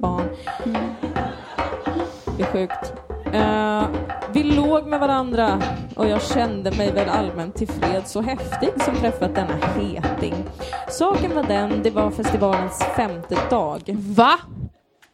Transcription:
0.04 bombo low medium
0.04 djembe tone medium
0.04 djembe bass medium
0.18 cowbell medium
0.18 djembe slap medium
0.18 djembe tone medium
0.47 bombo rim medium
0.60 cowbell medium
0.60 djembe slap soft
0.60 djembe tone medium
0.75 djembe slap medium
1.03 djembe tone medium
1.16 bombo rim loud
1.16 bombo low loud
1.16 cowbell medium
1.16 djembe slap medium
1.16 djembe tone medium
1.58 djembe slap medium
1.58 djembe slap loud
1.58 djembe bass medium
1.72 bombo rim soft
1.72 cowbell medium
1.72 djembe tone medium
1.86 bombo rim medium
1.86 djembe tone medium
1.99 cowbell medium
1.99 djembe slap medium
2.27 bombo rim soft
2.27 bombo low loud
2.27 djembe tone loud
2.27 djembe bass loud
2.41 cowbell medium
2.41 djembe slap medium
2.70 bombo rim medium
2.82 bombo rim soft
2.82 cowbell medium
2.82 djembe slap soft
2.82 djembe tone medium
2.96 djembe slap medium
3.10 bombo rim soft
3.10 djembe bass medium
3.26 djembe tone medium
3.39 bombo rim loud
3.39 bombo low loud
3.39 cowbell medium
3.39 djembe slap medium
3.39 djembe tone medium
3.53 bombo rim soft
3.53 djembe slap soft
3.80 bombo rim soft
3.80 djembe slap medium
3.80 djembe tone loud
3.80 djembe bass medium
3.94 cowbell medium
3.94 djembe tone medium
4.10 bombo rim medium
4.22 bombo rim soft
4.22 cowbell medium
4.22 djembe slap medium
4.36 djembe tone medium
4.50 bombo low medium
4.50 djembe tone medium
4.50 djembe bass medium
4.50 shekere medium
4.64 cowbell medium
4.64 djembe slap medium
4.93 bombo rim medium
5.05 cowbell medium
5.05 djembe slap soft
5.05 djembe tone medium
5.18 djembe slap medium
5.32 djembe bass medium
5.48 djembe tone loud
5.60 bombo rim loud
5.60 bombo low loud
5.60 cowbell medium
5.60 djembe slap medium
5.60 djembe tone medium
5.60 shekere medium
5.76 shekere soft
5.90 shekere soft
6.03 djembe slap medium
6.03 djembe tone loud
6.03 djembe bass medium
6.16 bombo rim soft
6.16 cowbell soft
6.16 djembe slap medium
6.16 djembe tone medium
6.16 shekere soft
6.30 bombo rim medium
6.30 djembe tone loud
6.44 cowbell medium
6.44 djembe slap medium
6.71 bombo low loud
6.71 djembe tone medium
6.71 djembe bass medium
6.71 shekere medium
6.86 cowbell medium
6.86 djembe slap medium
6.86 djembe tone medium
6.99 djembe slap medium
7.13 bombo rim medium
7.13 djembe tone loud
7.27 cowbell medium
7.27 djembe slap soft
7.27 djembe tone medium
7.42 djembe slap medium
7.55 djembe bass medium
7.69 djembe tone medium
7.82 bombo rim loud
7.82 bombo low loud
7.82 cowbell medium
7.82 djembe slap medium
7.82 djembe tone medium
7.82 shekere medium
7.98 shekere soft
8.11 shekere soft
8.23 djembe slap medium
8.23 djembe bass medium
8.37 bombo rim soft
8.37 cowbell medium
8.37 djembe tone medium
8.37 shekere soft
8.52 bombo rim medium
8.65 cowbell medium
8.65 djembe slap medium
8.80 djembe slap loud
8.93 bombo low loud
8.93 djembe tone loud
8.93 djembe bass medium
8.93 shekere medium
8.94 djembe tone medium
9.08 cowbell medium
9.08 djembe slap medium
9.22 djembe tone medium
9.35 bombo rim medium
9.35 djembe tone medium
9.49 cowbell medium
9.49 djembe slap soft
9.49 djembe tone medium
9.62 djembe slap loud
9.64 djembe slap medium
9.75 djembe tone medium
9.75 djembe bass medium
10.03 bombo rim loud
10.03 bombo low loud
10.03 cowbell medium
10.03 djembe slap medium
10.03 djembe tone medium
10.03 shekere medium
10.18 djembe tone medium
10.18 shekere soft
10.32 djembe tone medium
10.32 shekere soft
10.46 djembe slap medium
10.46 djembe bass medium
10.59 bombo rim soft
10.59 cowbell medium
10.59 djembe tone medium
10.59 shekere soft
10.73 bombo rim medium
10.87 cowbell medium
10.87 djembe slap medium
11.14 bombo low loud
11.14 djembe tone loud
11.14 djembe tone medium
11.14 djembe bass medium
11.14 shekere medium
11.28 bombo rim soft
11.28 cowbell medium
11.28 djembe slap medium
11.42 djembe slap soft
11.42 djembe tone loud
11.42 shekere soft
11.56 bombo rim medium
11.56 djembe slap soft
11.70 cowbell medium
11.70 djembe slap soft
11.70 djembe tone medium
11.70 djembe tone loud
11.70 shekere soft
11.85 djembe slap medium
11.85 shekere soft
11.97 djembe tone loud
11.97 djembe bass medium
12.12 shekere soft
12.24 bombo rim loud
12.24 bombo low loud
12.24 cowbell medium
12.24 djembe slap medium
12.24 djembe tone loud
12.24 djembe tone medium
12.24 shekere medium
12.40 djembe slap soft
12.40 shekere soft
12.53 bombo rim soft
12.53 djembe slap loud
12.67 djembe bass medium
12.67 shekere soft
12.80 cowbell medium
12.80 djembe slap loud
12.80 djembe bass soft
12.80 shekere soft
12.94 bombo rim medium
12.94 djembe bass medium
13.09 cowbell medium
13.09 djembe slap medium
13.24 djembe slap medium
13.35 bombo low medium
13.35 cowbell medium
13.35 djembe slap loud
13.35 djembe bass medium
13.35 shekere medium

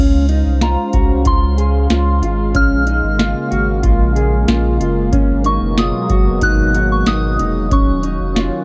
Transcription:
0.00 0.43 C#2 loud
0.00 7.68 G#3 medium
0.00 0.29 C#4 medium
0.00 2.53 C#4 medium
0.00 2.53 C5 medium
0.00 5.09 F5 medium
0.29 0.62 D#4 medium
0.29 closed hi-hat soft
0.46 0.76 C2 medium
0.61 0.93 F4 medium
0.61 1.29 A#5 medium
0.61 snare medium
0.61 closed hi-hat medium
0.93 1.25 C2 medium
0.93 1.25 F#4 medium
0.93 kick medium
0.93 closed hi-hat soft
1.25 1.87 C#2 loud
1.25 1.57 F4 medium
1.25 2.20 C6 medium
1.25 kick medium
1.25 closed hi-hat medium
1.58 1.90 G#4 medium
1.58 closed hi-hat soft
1.90 2.21 C#2 medium
1.90 2.21 F4 medium
1.90 snare medium
1.90 closed hi-hat medium
2.22 2.54 G#1 medium
2.22 2.55 F4 medium
2.22 closed hi-hat soft
2.54 3.01 A#1 medium
2.54 5.11 C#3 medium
2.54 7.67 A#3 medium
2.54 2.86 C#4 medium
2.54 3.81 F6 loud
2.54 kick medium
2.54 closed hi-hat medium
2.87 3.19 D#4 medium
2.87 closed hi-hat soft
3.04 3.34 G#1 medium
3.19 3.51 F4 medium
3.19 snare medium
3.19 closed hi-hat medium
3.51 3.83 G#1 medium
3.51 3.82 F#4 medium
3.51 closed hi-hat soft
3.83 4.45 A#1 loud
3.83 4.15 F4 medium
3.83 kick medium
3.83 closed hi-hat medium
4.16 4.47 G#4 medium
4.16 closed hi-hat soft
4.48 4.79 A#1 medium
4.48 4.79 F4 medium
4.48 snare medium
4.48 closed hi-hat medium
4.80 5.12 F#1 medium
4.80 5.13 F4 medium
4.80 closed hi-hat soft
5.12 5.59 G#1 medium
5.12 7.69 B2 medium
5.12 7.69 F#3 medium
5.12 5.45 C#4 medium
5.12 kick loud
5.12 closed hi-hat medium
5.44 5.78 D#4 medium
5.44 5.79 C#6 medium
5.44 closed hi-hat soft
5.62 5.92 F#1 medium
5.77 6.09 F4 medium
5.77 6.45 D#6 medium
5.77 snare medium
5.77 closed hi-hat medium
6.10 6.41 F#1 medium
6.10 6.42 F#4 medium
6.10 kick medium
6.10 closed hi-hat soft
6.41 7.04 G#1 loud
6.41 6.75 D#4 medium
6.41 6.93 F#6 medium
6.41 kick medium
6.41 closed hi-hat medium
6.74 7.07 F#4 medium
6.74 closed hi-hat soft
6.92 7.06 C#6 medium
7.06 7.38 G#1 medium
7.06 7.38 D#4 medium
7.06 7.74 D#6 medium
7.06 snare medium
7.06 closed hi-hat medium
7.39 7.70 F1 medium
7.39 7.71 D#4 medium
7.39 closed hi-hat soft
7.71 8.17 D#1 medium
7.71 8.64 D#3 medium
7.71 8.64 F#3 medium
7.71 8.03 C#4 medium
7.71 8.64 C#4 medium
7.71 8.64 F5 medium
7.71 8.33 C#6 medium
7.71 kick medium
7.71 closed hi-hat medium
8.03 8.36 D#4 medium
8.03 closed hi-hat soft
8.20 8.50 F1 medium
8.35 8.64 F4 medium
8.35 snare medium
8.35 closed hi-hat medium

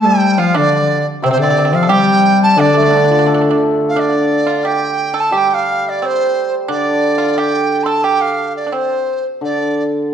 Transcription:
0.00 0.55 C3 medium
0.00 0.35 A4 medium
0.06 0.40 G3 medium
0.06 0.41 G5 medium
0.38 0.59 F3 medium
0.38 0.54 F4 medium
0.38 0.58 F5 medium
0.54 1.08 D3 medium
0.54 1.02 D4 medium
0.54 1.07 D5 loud
1.22 2.59 C3 medium
1.22 1.32 C3 medium
1.22 1.30 C4 medium
1.22 1.28 C5 loud
1.31 1.41 C3 medium
1.31 1.36 C4 medium
1.31 1.40 C5 loud
1.37 1.76 D3 medium
1.37 1.42 C4 medium
1.37 1.77 D5 medium
1.44 1.49 C4 medium
1.50 1.57 C4 medium
1.58 1.64 C4 medium
1.65 1.72 C4 medium
1.73 1.92 F3 medium
1.73 1.81 C4 medium
1.73 1.93 F5 medium
1.83 1.89 A4 medium
1.89 2.59 G3 loud
1.89 2.54 G4 loud
1.89 2.42 G5 loud
2.43 2.61 A5 loud
2.56 3.94 D3 medium
2.56 3.61 D3 medium
2.56 2.64 D4 medium
2.56 3.62 D5 loud
2.65 2.73 D4 medium
2.74 4.14 A3 medium
2.74 2.81 D4 medium
2.82 2.89 D4 soft
2.90 2.96 D4 medium
2.90 4.31 D4 medium
2.97 3.03 D4 medium
3.04 3.10 D4 medium
3.10 3.18 D4 soft
3.10 4.49 F4 soft
3.19 3.25 D4 medium
3.26 3.33 D4 soft
3.26 4.66 A4 medium
3.34 3.40 D4 medium
3.41 3.48 D4 medium
3.50 3.57 D4 medium
3.89 4.01 F5 medium
3.95 6.01 D3 soft
3.95 4.45 D4 medium
3.99 4.69 D5 medium
4.47 4.64 F4 medium
4.65 5.13 G4 medium
4.65 5.22 G5 medium
5.14 5.31 A4 medium
5.20 5.39 A5 medium
5.31 7.35 G3 medium
5.31 5.97 G4 medium
5.37 5.56 G5 medium
5.54 5.91 F5 medium
5.89 6.07 D5 medium
6.02 6.49 C4 medium
6.02 6.54 C5 medium
6.68 8.74 D3 medium
6.68 7.16 D4 medium
6.68 7.40 D5 medium
7.18 7.34 F4 medium
7.38 7.85 G4 medium
7.38 7.85 G5 medium
7.84 8.03 A4 medium
7.84 7.89 C6 medium
7.88 8.05 A5 medium
8.04 8.62 G4 medium
8.04 8.23 G5 medium
8.21 8.56 F5 medium
8.57 8.74 D5 medium
8.67 8.72 D4 soft
8.72 9.22 C4 soft
8.72 9.26 C5 medium
9.41 10.13 D3 soft
9.41 9.84 D5 medium

